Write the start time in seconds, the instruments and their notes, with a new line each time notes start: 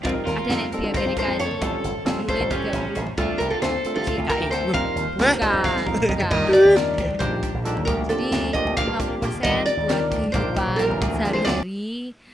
0.03 slap bass F2, tine electric piano G3 C4 D#4 F4 A#4, overdriven electric guitar C4, clean electric guitar C4 D#4 A#4, nylon-string guitar F4, kick, closed hi-hat, high conga
0.26 slap bass D#2, overdriven electric guitar F4, nylon-string guitar A#4, snare, closed hi-hat
0.38 muted slap bass stroke
0.49 slap bass F2, tine electric piano G3 C4 D#4 F4 A4, clean electric guitar C4 D#4 A#4, snare, closed hi-hat, low conga
0.72 tine electric piano G3 C4 D#4 F4 A4, clean electric guitar D#4 A#4, muted slap bass stroke, closed hi-hat
0.83 slap bass D3, high conga
0.94 clean electric guitar C4 D#4 A#4, overdriven electric guitar F4, nylon-string guitar C5, muted slap bass stroke, kick, snare, closed hi-hat, low conga
1.06 slap bass F2
1.17 clean electric guitar D#4 A#4, overdriven electric guitar A4, nylon-string guitar C5, kick, closed hi-hat
1.28 slap bass F2, low conga
1.39 slap bass F2, overdriven electric guitar A4, nylon-string guitar C#5, closed hi-hat
1.51 low conga
1.61 slap bass A1, clean electric guitar G3 C#4 F4 C5, tine electric piano G3 C4 C#4 F4 A4, kick, closed hi-hat, high conga
1.84 slap bass G1, closed hi-hat
2.05 slap bass F2, clean electric guitar G3 C#4 F4 C5, tine electric piano G3 C4 C#4 F4 A4, snare, closed hi-hat, low conga
2.28 tine electric piano G3 C#4 F4 A4 C5, clean electric guitar C#4 F4 C5, overdriven electric guitar A4, nylon-string guitar C5, muted slap bass stroke, kick, closed hi-hat
2.40 slap bass A1, high conga
2.50 clean electric guitar G3 C#4 F4 C5, overdriven electric guitar C#4, nylon-string guitar G4, kick, closed hi-hat, low conga
2.62 muted slap bass stroke, low conga
2.73 slap bass A1, clean electric guitar C#4 F4 C5, kick, snare, closed hi-hat
2.85 low conga
2.95 slap bass A1, clean electric guitar G3 C#4 F4 C5, closed hi-hat
3.07 low conga
3.17 slap bass D2, tine electric piano A3 C4 D4 F4 A4, clean electric guitar C4 F4 A4, overdriven electric guitar D4, nylon-string guitar F4, kick, closed hi-hat, high conga
3.38 slap bass C2, overdriven electric guitar G4, nylon-string guitar A#4, closed hi-hat
3.50 overdriven electric guitar F4, nylon-string guitar A4, muted slap bass stroke
3.61 slap bass D2, tine electric piano A3 C4 D4 F4 A4, clean electric guitar C4 F4 A4, overdriven electric guitar A4, nylon-string guitar C5, snare, closed hi-hat, low conga
3.84 tine electric piano A3 C4 D4 F4 A4, muted slap bass stroke, closed hi-hat
3.95 slap bass C3, overdriven electric guitar F4, nylon-string guitar A4, high conga
4.06 clean electric guitar C4 F4 A4, muted slap bass stroke, kick, snare, closed hi-hat, low conga
4.18 slap bass D2, low conga
4.28 clean electric guitar F4 A4, overdriven electric guitar G4, nylon-string guitar A#4, muted slap bass stroke, kick, closed hi-hat
4.40 slap bass D2, low conga
4.51 slap bass D2, clean electric guitar C4 F4 A4, overdriven electric guitar A4, nylon-string guitar C5, snare, closed hi-hat
4.74 slap bass F2, tine electric piano G3 C4 D#4 F4 A#4, clean electric guitar C4 D#4 A#4, overdriven electric guitar C5, nylon-string guitar F5, kick, closed hi-hat, high conga, low conga
4.96 slap bass D#2, closed hi-hat, low conga
5.19 slap bass C2, tine electric piano G3 C4 D#4 F4 G4, clean electric guitar C4 D#4 A#4, snare, closed hi-hat, low conga
5.41 tine electric piano G3 C4 D#4 F4 A4, nylon-string guitar D#5, muted slap bass stroke, kick, closed hi-hat
5.53 slap bass F2, high conga
5.64 clean electric guitar C4 D#4 A#4, nylon-string guitar F5, kick, snare, low conga
5.76 muted slap bass stroke, snare, high conga
5.86 slap bass F2, clean electric guitar D#4 A#4, tine electric piano A#5, kick, high conga
5.98 mid tom, high conga
6.08 slap bass F2, clean electric guitar C4 D#4 A#4, tine electric piano D#5, kick, low conga
6.21 floor tom, low conga
6.31 slap bass D#2, tine electric piano G3 D4 D#4 F4 A#4, clean electric guitar A#3 D4 G4, nylon-string guitar D#5, kick, crash, high conga
6.53 nylon-string guitar D5, muted slap bass stroke, closed hi-hat
6.65 slap bass D#2, low conga
6.75 tine electric piano G3 D4 D#4 F4 A#4, clean electric guitar A#3 D4 G4, snare, closed hi-hat, low conga
6.98 slap bass D2, clean electric guitar D4 G4, kick, closed hi-hat
7.10 high conga, low conga
7.19 slap bass A#1, tine electric piano G3 D4 D#4 F4 G4, clean electric guitar A#3 D4 G4, nylon-string guitar C5, kick, closed hi-hat, low conga
7.43 clean electric guitar D4 G4, kick, closed hi-hat
7.54 slap bass A#1
7.64 tine electric piano G3 D4 D#4 F4 A4, clean electric guitar A#3 D4 G4, closed hi-hat
7.76 slap bass D#2, low conga
7.85 slap bass D2, clean electric guitar F3 A#3 D4 G4, nylon-string guitar A#4, kick, closed hi-hat, high conga
8.09 slap bass D3, tine electric piano A#3 C4 D4 F4 G4, nylon-string guitar A4, closed hi-hat
8.21 muted slap bass stroke, low conga
8.31 slap bass D2, clean electric guitar F3 A#3 D4 G4, snare, closed hi-hat, low conga
8.53 tine electric piano A#3 C4 D4 F4 G4, nylon-string guitar D#5, muted slap bass stroke, kick, closed hi-hat
8.65 slap bass D2, high conga, low conga
8.77 clean electric guitar F3 A#3 D4 G4, nylon-string guitar F5, kick, closed hi-hat, low conga
8.87 slap bass G2
8.99 tine electric piano A#3 C4 D4 F4 G4, clean electric guitar A#3 D4 G4, kick, closed hi-hat
9.10 muted slap bass stroke
9.22 slap bass A#1, clean electric guitar F3 A#3 D4 G4, closed hi-hat
9.34 low conga
9.43 slap bass D#2, clean electric guitar A#3 D4 G4, tine electric piano A#3 D4 D#4 F4 G4, nylon-string guitar D#5, kick, closed hi-hat, high conga
9.66 nylon-string guitar D5, muted slap bass stroke, closed hi-hat
9.77 slap bass D#2, low conga
9.88 clean electric guitar A#3 D4 G4, tine electric piano A#3 D4 D#4 F4 A#4, snare, closed hi-hat, low conga
10.11 slap bass D2, clean electric guitar D4 G4, kick, closed hi-hat
10.24 high conga, low conga
10.32 slap bass A#1, clean electric guitar A#3 D4 G4, tine electric piano A#3 D4, nylon-string guitar C5, kick, closed hi-hat, low conga
10.36 tine electric piano D#4 F4 A#4
10.56 clean electric guitar D4 G4, kick, closed hi-hat
10.67 slap bass A#1
10.76 clean electric guitar A#3 D4 G4, tine electric piano A#3 D4 D#4 F4, nylon-string guitar A#4, snare, closed hi-hat
10.80 tine electric piano G4
10.89 slap bass A1, low conga
11.01 slap bass D2, clean electric guitar F3 C4 D4 G#4, kick, closed hi-hat, high conga
11.23 slap bass D3, tine electric piano A#3 C4 D4 F4 G#4, closed hi-hat
11.33 nylon-string guitar C5, muted slap bass stroke
11.44 slap bass D2, clean electric guitar F3 C4 D4 G#4, nylon-string guitar D5, snare, closed hi-hat, low conga
11.58 low conga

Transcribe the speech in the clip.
ada nek di Amerika itu judulnya 30 SPKI Wuh, bukan, bukan. Jadi 50% buat kehidupan sehari-hari,